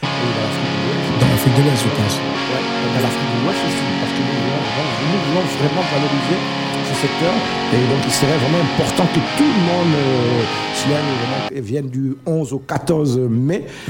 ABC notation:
X:1
M:4/4
L:1/8
Q:1/4=104
K:Db
V:1 name="Distorted electric guitar" clef=bass
[D,F,A,D]4 [D,F,A,D]4 | [D,G,B,D]4 [D,G,B,D]4 | [D,F,A,DF]4 [D,F,A,DF]4 | [D,G,B,DG]4 [D,G,B,DG]4 |
[A,,E,A,CEA]4 [A,,E,A,CEA]4 |]